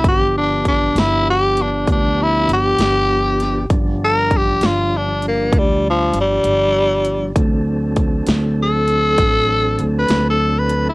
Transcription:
<<
  \new Staff \with { instrumentName = "Tenor saxophone" } { \time 12/8 \key g \mixolydian \tempo 4. = 66 g'8 d'8 d'8 e'8 g'8 d'8 d'8 e'8 g'2 | r8 bes'8 g'8 f'8 d'8 bes8 g8 f8 g2 | r2 a'2~ a'16 b'8 a'8 b'8 e'16 | }
  \new Staff \with { instrumentName = "Tonewheel organ" } { \time 12/8 \key g \mixolydian <f b d' g'>1. | <f g d'>1. | <fis c' d' a'>1. | }
  \new Staff \with { instrumentName = "Upright bass" } { \clef bass \time 12/8 \key g \mixolydian g,,4. g,,4. d,4 g,,8 g,,4. | g,,4. g,,4. d,4 g,,8 g,,4. | d,4. d,4. a,,4 d,8 d,4. | }
  \new DrumStaff \with { instrumentName = "Drums" } \drummode { \time 12/8 <hh bd>4 <hh bd>8 <hh sn>4 hh8 <hh bd>4 hh8 <hh sn>4 <hh sn>8 | <hh bd>4 <hh bd>8 <hh sn>4 hh8 <hh bd>4 hh8 hh4 hh8 | <hh bd>4 <hh bd>8 <hh sn>4 hh8 <hh bd>4 hh8 <hh sn>4 hh8 | }
>>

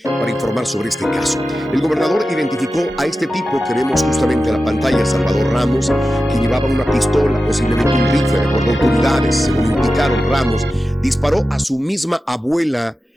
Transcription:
<<
  \new Staff \with { instrumentName = "Grand piano" } { \time 6/8 \key des \major \tempo 4. = 62 <des' f' aes' c''>4. <ees' f' bes' ces''>4. | <ges' bes' des'' f''>2. | <ees' g' bes' des''>4. <des' ges' bes' des''>4. | <des' f' aes' des''>4. <ees' ges' aes' c''>4. |
<des' f' aes' c''>4. <ces' ees' f' bes'>4. | <des' f' ges' a' bes'>2. | }
  \new Staff \with { instrumentName = "Grand piano" } { \clef bass \time 6/8 \key des \major des4. des4. | r2 bes''16 aes''16 ges''8 | ees4. des4. | aes,4. aes,4. |
des4. des4. | r2. | }
  \new Staff \with { instrumentName = "Tonewheel organ" } { \time 6/8 \key des \major << { <f aes'>4. <des, ees f'>4. | <ges ges'>2. | <ees g'>4. <ges bes'>4. | <f aes'>4. <ees ges'>4. |
c''4 bes'4 r8 ges'8 | f'4. r4. | } \\ { des'4. ces'4. | des'2.~ | des'4. des'4.~ | des'4. c'4. |
<f' aes'>4 <ees' f'>4. r8 | <bes des'>4. r4. | } >> }
  \new Staff \with { instrumentName = "Tonewheel organ" } { \clef bass \time 6/8 \key des \major c''4. aes4.~ | aes2.~ | aes2. | aes2. |
<f des' ees'>4. <ees aes ces' ees'>4. | <ges aes>8 r2 r8 | }
  \new Staff \with { instrumentName = "Fingered electric bass" } { \clef bass \time 6/8 \key des \major r2. | r2. | ees,4. des,4. | aes,,4. aes,,4. |
des,4. des,4 f,,8 | ges,,4. ges,,4 des,8 | }
>>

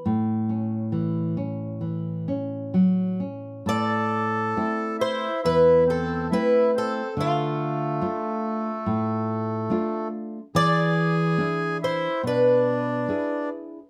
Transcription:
<<
  \new Staff \with { instrumentName = "Twelve-string acoustic guitar" } { \time 4/4 \key a \major \tempo 4 = 70 r1 | \key a \minor d''4. c''8 b'8 a'8 b'8 a'8 | f'2.~ f'8 r8 | d''4. c''8 b'4. r8 | }
  \new Staff \with { instrumentName = "Accordion" } { \time 4/4 \key a \major r1 | \key a \minor a'4. e'8 e'8 c'8 e'8 c'8 | a2.~ a8 r8 | gis'4. e'8 d'4. r8 | }
  \new Staff \with { instrumentName = "Nylon-string guitar" } { \time 4/4 \key a \major a,8 cis'8 e8 cis'8 e8 cis'8 fis8 cis'8 | \key a \minor a,4 <a c' e'>4 e,4 <a c' e'>4 | d4 <a d' f'>4 a,4 <a d' f'>4 | e4 <d' e' gis'>4 b,4 <d' e' gis'>4 | }
>>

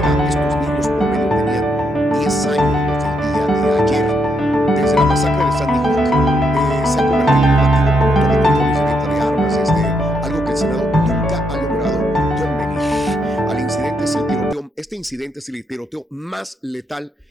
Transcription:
<<
  \new Staff \with { instrumentName = "Grand piano" } { \time 4/4 \key d \major \tempo 4 = 99 << { a''8 r2. r8 | a''8 r2. r8 | b''8 r2. r8 | a''8 r4. a''8 r4. |
a''8 r4. a''8 r4. | a''8 r2. r8 | } \\ { r16 fis''16 d''16 a''16 d''16 a''16 fis''16 d''16 a''16 fis''16 d''16 a''16 d''16 a''16 fis''16 d''16 | r16 fis''16 d''16 a''16 d''16 a''16 fis''16 d''16 a''16 fis''16 d''16 a''16 d''16 a''16 fis''16 d''16 | r16 g''16 e''16 b''16 e''16 b''16 g''16 e''16 b''16 g''16 e''16 b''16 e''16 b''16 g''16 e''16 | r16 g''16 e''16 a''16 e''16 a''16 g''16 e''16 r16 fis''16 d''16 a''16 d''16 a''16 fis''16 d''16 |
r16 e''16 d''16 a''16 d''16 a''16 e''16 d''16 r16 e''16 cis''16 a''16 cis''16 a''16 e''16 cis''16 | r16 fis''16 d''16 a''16 d''16 a''16 fis''16 d''16 a''16 fis''16 d''16 a''16 d''16 a''16 fis''16 d''16 | } >> }
  \new Staff \with { instrumentName = "Grand piano" } { \time 4/4 \key d \major d,4 d'16 a16 g16 a16 a,8 r8 d'16 a16 g16 a16 | d,4 d'16 a16 g16 a16 a,8 r8 d'16 a16 g16 a16 | d,4~ d,16 b16 a16 b16 d,4~ d,16 b16 a16 b16 | cis,4~ cis,16 a16 g16 a16 d,4 d'16 a16 g16 a16 |
a,,4 d'16 a16 g16 a16 a,,4 cis'16 a16 g16 a16 | d,4 d'16 a16 g16 a16 a,8 r8 d'16 a16 g16 a16 | }
>>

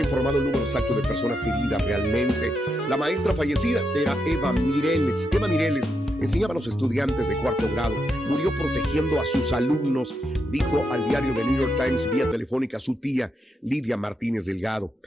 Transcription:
<<
  \new Staff \with { instrumentName = "Analog synth lead" } { \time 7/8 \key cis \minor \tempo 4 = 119 b'4 cis''4 dis''8 eis''4 | dis''8 cis''4 b'8 a'4 r8 | cis''4 b'4 a'4. | dis''4 r2 r8 |
a'4 b'4 cis''4 cis''8 | b'2~ b'8 r4 | gis'4. cis''8 b'4 a'8 | }
  \new Staff \with { instrumentName = "Grand piano" } { \time 7/8 \key cis \minor r2. r8 | r2. r8 | r2. r8 | r2. r8 |
r2. r8 | r2. r8 | <b cis' fis' gis'>2.~ <b cis' fis' gis'>8 | }
  \new Staff \with { instrumentName = "Vibraphone" } { \time 7/8 \key cis \minor gis'4 eis'4 cis'8 eis'8 cis'8 | gis'4 fis'4 dis'8 fis'8 dis'8 | gis'4 fis'4 cis'8 fis'8 dis'8 | dis'4 cis'4 b8 dis'8 b8 |
gis''4 eis'4 cis'8 eis'8 cis'8 | gis'4 fis'4 dis'8 fis'8 dis'8 | e'4 dis'8 cis'8 dis'8 e'4 | }
  \new Staff \with { instrumentName = "Picked electric bass" } { \clef bass \time 7/8 \key cis \minor cis,4 cis,8 r16 cis8 r8 cis,8. | dis,4 dis,8 r16 dis8 r8 eis,8. | fis,4 fis,8 r16 fis8 r8 fis,8. | gis,4 gis,8 r16 gis,8 r8 gis,8. |
cis,4 cis,8 r16 cis8 r8 cis,8. | dis,4 dis,8 r16 dis8 r8 dis,8. | e,8 r8 b,,8 r16 cis,8. e,8 r16 e,16 | }
  \new DrumStaff \with { instrumentName = "Drums" } \drummode { \time 7/8 <hh bd>8 hh8 <hh sn>8 <hh bd>8 <hh bd>8 hh8 hh8 | <hh bd>8 hh8 <hh sn>8 hh8 hh8 hh8 <hh bd>8 | <hh bd>8 hh8 <hh sn>8 <hh bd>8 <hh bd>8 hh8 hh8 | <hh bd>8 hh8 <hh sn>8 <hh bd>8 <hh bd>8 hh8 hh8 |
<hh bd>8 hh8 <hh sn>8 <hh bd>8 <hh bd>8 <hh sn>8 hh8 | <hh bd>8 hh8 <hh sn>8 hh8 hh8 <hh sn>8 <hh bd>8 | <hh bd>8 hh8 <hh sn>8 <hh sn>8 hh8 hh8 hh8 | }
>>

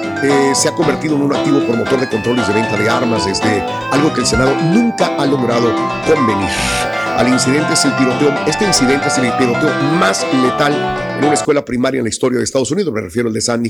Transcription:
<<
  \new Staff \with { instrumentName = "Mandolin" } { \time 4/4 \key c \major \tempo 4 = 230 f''8 g''8 b''8 b''2~ b''8 | r4. ees''8 e''8 f''8 g''8 aes''8 | a''8 d''8 f''8 a''8 a''8 f''8 d''8 a'8 | b'8 a'8 g'8 a'8 b'8 c''8 d''8 ees''8 |
e''8 f''8 g''8 aes''8 g''4 r4 | r2 c'''8 e''8 g''8 c'''8 | b''8 a''8 g''8 f''8 g''8 f''8 e''8 ees''8 | f''8 a'8 c''8 f''8 e''4. r8 |
b''8 a''8 g''8 f''8 g''8 f''8 e''8 ees''8 | e''8 f''8 g''8 aes''8 g''8 f''8 e''8 d''8~ | d''2 r4 fis''8 e''8 | }
  \new Staff \with { instrumentName = "Five-string banjo" } { \time 4/4 \key c \major r4 <g b d'>8 r4. <g b d'>8 r8 | r4 <g c' e'>8 r4. <g c' e'>8 r8 | r4 <a d'>8 r4. <a d'>8 r8 | r4 <g b d'>8 r4. <g b d'>8 r8 |
r4 <g c' e'>8 r4. <g c' e'>8 r8 | c'8 e'8 g'8 g8 e'8 g8 c'8 g'8 | g8 d'8 b8 d8 d'8 d8 b8 d'8 | a8 f'8 f8 c'8 f'8 g'8 a8 f'8 |
g8 d'8 g'8 b8 g8 d'8 b8 g8 | c'8 e'8 g'8 g8 e'8 g8 c'8 g'8 | a8 d'8 d8 d'8 d'8 d'8 a8 d'8 | }
  \new Staff \with { instrumentName = "Steel-string acoustic guitar" } { \clef bass \time 4/4 \key c \major << { r4 <d g b g'>4 r2 | r4 <e g c' e'>4 r2 | r4 <f a d' e'>4 r4 <f a d' e'>4 | r4 <d g b g'>4 r2 |
r4 <e g c' e'>4 r4 <e g c' e'>4 | r4 <e g c' e'>4 r2 | r4 <d g b g'>4 r2 | r4 <f a c' f'>4 r4 <f a c' f'>4 |
r4 <d g b g'>8 <b g'>8 r4 <d g b g'>4 | r4 <e g c' e'>4 r4 <e g c' e'>8 <c' e'>8 | r4 <d a d' fis'>4 r2 | } \\ { g,2 a,4 b,4 | c2 b,4 c4 | d2 a,2 | g,2 a,4 b,4 |
c2 g,2 | c2 b,4 a,4 | g,2 a,4 g,4 | f,2 c2 |
g,2 d2 | c2 g,2 | d2 e4 fis4 | } >> }
  \new Staff \with { instrumentName = "Upright bass" } { \clef bass \time 4/4 \key c \major g,,4 g,,4 a,,4 b,,4 | c,2 g,,2 | d,2 b,,4 a,,4 | g,,4 g,,4 a,,4 b,,4 |
c,2 g,,2 | c,2 b,,4 a,,4 | g,,4 b,,4 a,,4 g,,4 | f,,2 c,2 |
g,,4 g,,4 a,,4 b,,4 | c,2 g,,2 | d,4 c,4 b,,4 a,,4 | }
>>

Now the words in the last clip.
eh, se ha convertido en un activo promotor de controles de venta de armas desde algo que el Senado nunca ha logrado convenir. Al incidente es el tiroteo, este incidente es el tiroteo más letal en una escuela primaria en la historia de Estados Unidos, me refiero al de Sandy